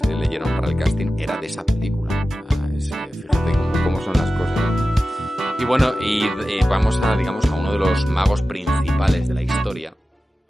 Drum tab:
HH |x-xxx-xxx-xxx-xx|x-xxx-xxx-xxx-xx|x-xxx-xxx-xxx-xx|
SD |----r-------r---|----o-------o---|----o-------o---|
BD |oo--o---o---o---|oo--o---o---o---|oo--o---o---o---|